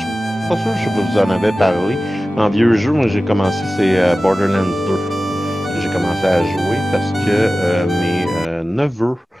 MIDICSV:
0, 0, Header, 1, 5, 480
1, 0, Start_track
1, 0, Key_signature, 1, "major"
1, 0, Tempo, 741656
1, 49, Time_signature, 4, 2, 24, 8
1, 5468, End_track
2, 0, Start_track
2, 0, Title_t, "Harmonica"
2, 0, Program_c, 0, 22
2, 0, Note_on_c, 0, 79, 94
2, 300, Note_off_c, 0, 79, 0
2, 327, Note_on_c, 0, 79, 85
2, 801, Note_on_c, 0, 81, 79
2, 810, Note_off_c, 0, 79, 0
2, 1033, Note_on_c, 0, 79, 68
2, 1043, Note_off_c, 0, 81, 0
2, 1504, Note_off_c, 0, 79, 0
2, 2223, Note_on_c, 0, 79, 88
2, 2339, Note_on_c, 0, 78, 80
2, 2349, Note_off_c, 0, 79, 0
2, 2704, Note_on_c, 0, 76, 84
2, 2713, Note_off_c, 0, 78, 0
2, 2955, Note_on_c, 0, 74, 91
2, 2964, Note_off_c, 0, 76, 0
2, 3296, Note_off_c, 0, 74, 0
2, 3300, Note_on_c, 0, 74, 93
2, 3665, Note_on_c, 0, 78, 95
2, 3675, Note_off_c, 0, 74, 0
2, 3903, Note_on_c, 0, 79, 109
2, 3913, Note_off_c, 0, 78, 0
2, 4146, Note_on_c, 0, 81, 97
2, 4156, Note_off_c, 0, 79, 0
2, 4250, Note_off_c, 0, 81, 0
2, 4254, Note_on_c, 0, 79, 88
2, 4588, Note_off_c, 0, 79, 0
2, 4623, Note_on_c, 0, 78, 99
2, 5072, Note_off_c, 0, 78, 0
2, 5103, Note_on_c, 0, 79, 100
2, 5321, Note_off_c, 0, 79, 0
2, 5346, Note_on_c, 0, 83, 109
2, 5468, Note_off_c, 0, 83, 0
2, 5468, End_track
3, 0, Start_track
3, 0, Title_t, "String section"
3, 0, Program_c, 1, 48
3, 0, Note_on_c, 1, 64, 74
3, 0, Note_on_c, 1, 76, 84
3, 63, Note_on_c, 1, 67, 75
3, 66, Note_on_c, 1, 72, 68
3, 71, Note_on_c, 1, 57, 86
3, 984, Note_off_c, 1, 64, 0
3, 987, Note_off_c, 1, 76, 0
3, 998, Note_off_c, 1, 67, 0
3, 1005, Note_on_c, 1, 67, 55
3, 1007, Note_on_c, 1, 74, 70
3, 1009, Note_off_c, 1, 72, 0
3, 1011, Note_on_c, 1, 71, 58
3, 1012, Note_on_c, 1, 62, 60
3, 1962, Note_off_c, 1, 67, 0
3, 1963, Note_off_c, 1, 74, 0
3, 1965, Note_off_c, 1, 71, 0
3, 1966, Note_off_c, 1, 57, 0
3, 1966, Note_off_c, 1, 62, 0
3, 1979, Note_on_c, 1, 62, 69
3, 1981, Note_on_c, 1, 57, 84
3, 1984, Note_on_c, 1, 71, 80
3, 1985, Note_on_c, 1, 74, 91
3, 1988, Note_on_c, 1, 67, 76
3, 5468, Note_off_c, 1, 57, 0
3, 5468, Note_off_c, 1, 62, 0
3, 5468, Note_off_c, 1, 67, 0
3, 5468, Note_off_c, 1, 71, 0
3, 5468, Note_off_c, 1, 74, 0
3, 5468, End_track
4, 0, Start_track
4, 0, Title_t, "Nylon-string guitar"
4, 0, Program_c, 2, 24
4, 28, Note_on_c, 2, 45, 69
4, 276, Note_on_c, 2, 52, 66
4, 519, Note_off_c, 2, 45, 0
4, 525, Note_on_c, 2, 47, 57
4, 760, Note_off_c, 2, 47, 0
4, 762, Note_on_c, 2, 45, 57
4, 975, Note_off_c, 2, 52, 0
4, 1006, Note_off_c, 2, 45, 0
4, 1008, Note_on_c, 2, 43, 68
4, 1012, Note_on_c, 2, 50, 56
4, 1021, Note_on_c, 2, 59, 55
4, 1023, Note_on_c, 2, 62, 51
4, 1025, Note_on_c, 2, 69, 59
4, 1239, Note_off_c, 2, 50, 0
4, 1247, Note_on_c, 2, 50, 58
4, 1491, Note_off_c, 2, 59, 0
4, 1498, Note_on_c, 2, 59, 53
4, 1739, Note_off_c, 2, 62, 0
4, 1747, Note_on_c, 2, 62, 59
4, 1945, Note_off_c, 2, 43, 0
4, 1948, Note_off_c, 2, 59, 0
4, 1952, Note_off_c, 2, 62, 0
4, 1953, Note_off_c, 2, 69, 0
4, 1976, Note_off_c, 2, 50, 0
4, 1976, Note_on_c, 2, 43, 68
4, 1984, Note_on_c, 2, 50, 59
4, 1986, Note_on_c, 2, 59, 58
4, 1991, Note_on_c, 2, 62, 60
4, 1999, Note_on_c, 2, 69, 62
4, 2214, Note_off_c, 2, 50, 0
4, 2222, Note_on_c, 2, 50, 58
4, 2462, Note_off_c, 2, 59, 0
4, 2465, Note_on_c, 2, 59, 52
4, 2698, Note_off_c, 2, 62, 0
4, 2700, Note_on_c, 2, 62, 59
4, 2942, Note_off_c, 2, 69, 0
4, 2944, Note_on_c, 2, 69, 65
4, 3181, Note_off_c, 2, 59, 0
4, 3189, Note_on_c, 2, 59, 58
4, 3419, Note_off_c, 2, 50, 0
4, 3426, Note_on_c, 2, 50, 65
4, 3658, Note_off_c, 2, 62, 0
4, 3673, Note_on_c, 2, 62, 70
4, 3867, Note_off_c, 2, 43, 0
4, 3873, Note_off_c, 2, 59, 0
4, 3875, Note_off_c, 2, 62, 0
4, 3901, Note_on_c, 2, 43, 78
4, 3921, Note_off_c, 2, 69, 0
4, 4128, Note_off_c, 2, 50, 0
4, 4135, Note_on_c, 2, 50, 73
4, 4376, Note_on_c, 2, 59, 61
4, 4616, Note_on_c, 2, 62, 58
4, 4862, Note_on_c, 2, 69, 70
4, 5094, Note_off_c, 2, 59, 0
4, 5106, Note_on_c, 2, 59, 59
4, 5332, Note_off_c, 2, 50, 0
4, 5340, Note_on_c, 2, 50, 70
4, 5468, Note_off_c, 2, 43, 0
4, 5468, Note_off_c, 2, 50, 0
4, 5468, Note_off_c, 2, 59, 0
4, 5468, Note_off_c, 2, 62, 0
4, 5468, Note_off_c, 2, 69, 0
4, 5468, End_track
5, 0, Start_track
5, 0, Title_t, "Cello"
5, 0, Program_c, 3, 42
5, 44, Note_on_c, 3, 45, 81
5, 1011, Note_on_c, 3, 43, 74
5, 1021, Note_off_c, 3, 45, 0
5, 1955, Note_off_c, 3, 43, 0
5, 1971, Note_on_c, 3, 43, 82
5, 5468, Note_off_c, 3, 43, 0
5, 5468, End_track
0, 0, End_of_file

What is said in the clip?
suis pas sûr que je vous en avais parlé, mais en vieux jeu, moi, j'ai commencé, c'est euh, Borderlands 2 que j'ai commencé à jouer parce que Mhm. euh, mes euh, neveux